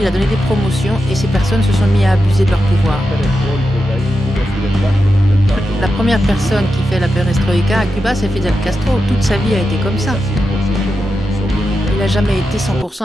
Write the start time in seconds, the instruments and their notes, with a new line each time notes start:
Already playing: fingered electric bass G1, distorted electric guitar G2
0.21 fingered electric bass C1, distorted electric guitar C2, kick, open hi-hat
0.98 open hi-hat
1.34 fingered electric bass G1, distorted electric guitar G2, kick
1.73 snare, open hi-hat
2.47 fingered electric bass G1, distorted electric guitar G2, kick, open hi-hat
2.85 fingered electric bass C1, distorted electric guitar C2, kick
3.22 fingered electric bass C1, distorted electric guitar C2, kick, crash
3.99 open hi-hat
4.35 fingered electric bass G1, distorted electric guitar G2, kick
4.74 snare, open hi-hat
5.47 fingered electric bass G#1, distorted electric guitar G#2, kick, open hi-hat
5.85 fingered electric bass G1, distorted electric guitar G2, kick
6.23 fingered electric bass C1, distorted electric guitar C2, kick, open hi-hat
6.99 open hi-hat
7.35 fingered electric bass G1, distorted electric guitar G2, kick
7.74 snare, open hi-hat
8.49 fingered electric bass G#1, distorted electric guitar G#2, kick, open hi-hat
8.69 snare
8.86 fingered electric bass G1, distorted electric guitar G2, kick
9.23 fingered electric bass C1, distorted electric guitar C2, kick, open hi-hat
10.00 open hi-hat
10.36 fingered electric bass G1, distorted electric guitar G2, kick
10.74 snare, open hi-hat
11.49 fingered electric bass G#1, distorted electric guitar G#2, kick, open hi-hat
11.70 snare
11.87 fingered electric bass G1, distorted electric guitar G2, kick
12.24 fingered electric bass C1, distorted electric guitar C2, kick, open hi-hat